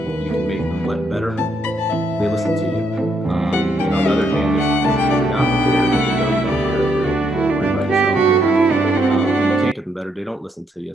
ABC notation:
X:1
M:2/4
L:1/16
Q:1/4=112
K:Ador
V:1 name="Violin"
B6 z2 | z2 a2 b a e2- | e6 z2 | [K:G] z2 f2 g =f _e2 |
z2 f2 a g d2 | g4 f2 e2 | d4 z4 | d4 a4 |
f8 |]
V:2 name="Grand piano"
^D,,2 [AB]2 E,,2 [GB]2 | A,,2 E,2 [Ec]2 E2 | ^G,,2 [EB]2 A,,2 [EA]2 | [K:G] E,,2 [EG]2 _E,,2 [_DG]2 |
D,,2 [DA]2 C,,2 [DF]2 | B,,,2 [DG]2 C,,2 [EA]2 | D,,2 [GB]2 D,,2 [FA]2 | G,, d G F G,, A E D |
G,, A F E F A, c A, |]
V:3 name="Viola"
z2 B,2 z2 B,2 | z2 C2 z2 C2 | z2 D2 z2 C2 | [K:G] C4 _D4 |
D4 D4 | D4 E4 | G4 F2 z2 | B,4 C4- |
C8 |]
V:4 name="Cello"
z2 A,2 z2 G,2 | z2 E,2 z2 E,2 | z2 E,2 z2 E,2 | [K:G] G,4 G,4 |
A,4 A,4 | B,4 A,4 | B,4 D2 E D | D2 G2 F2 E2 |
D2 C2 D4 |]